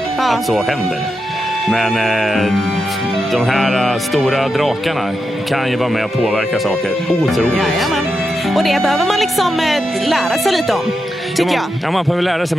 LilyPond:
<<
  \new Staff \with { instrumentName = "Violin" } { \time 6/8 \key e \minor \tempo 4. = 52 fis''4. a''4. | g''4 e''8 d''4 a'8 | b'4. c''4. | d''4 e''8 fis''4. |
e''4. b'8 r4 | }
  \new Staff \with { instrumentName = "Cello" } { \time 6/8 \key e \minor d'8 e'8 fis'8 fis'4. | g'4. b4. | d'4. g'8 fis'8 e'8 | g'4. d'8 e'8 b8~ |
b4. g'8 fis'8 e'8 | }
  \new Staff \with { instrumentName = "Upright piano" } { \clef bass \time 6/8 \key e \minor a2. | g,4. g4.~ | g2. | e,4. g4.~ |
g2. | }
>>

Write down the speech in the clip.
Ja. att så händer. Men eh, de här eh, stora drakarna kan ju vara med och påverka saker otroligt. Jajamän. Och det behöver man liksom eh, lära sig lite om, tycker ja, jag. man, ja, man behöver lära sig.